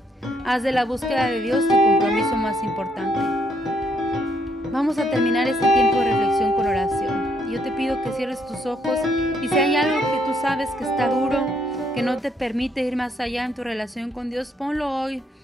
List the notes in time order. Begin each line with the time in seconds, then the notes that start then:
0.23 A2 C#4
0.73 E3
1.02 D#4
1.17 A2 D#4 E4
1.52 E4
1.69 E3 G4
2.00 A4
2.18 A2 C#4
2.67 E3
2.98 E4
3.03 G4
3.15 A2 C#4
3.50 E4
3.65 E3 G4
3.98 E4
4.13 A2 C#4
4.64 E3
4.98 D#4
5.13 A2 E4
5.45 E4
5.60 E3 G4
5.92 G4
6.11 A2 C#4
6.58 E3
6.91 E4
7.07 A2 C#4
7.39 E4
7.55 E3 G4
7.89 E4
8.05 D3 C4
8.54 F#3
8.84 D#4
9.03 A2 E4
9.34 E4
9.51 F#3 F#4
9.82 A4
10.02 D3 C4
10.49 F#3
10.82 D4
10.86 G4
10.98 A2 C4
11.31 D4
11.47 F#3 F#4
11.78 D4
11.97 D3 C4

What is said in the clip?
Haz de la búsqueda de Dios tu compromiso más importante. Vamos a terminar este tiempo de reflexión con oración. Yo te pido que cierres tus ojos y si hay algo que tú sabes que está duro, que no te permite ir más allá en tu relación con Dios, ponlo hoy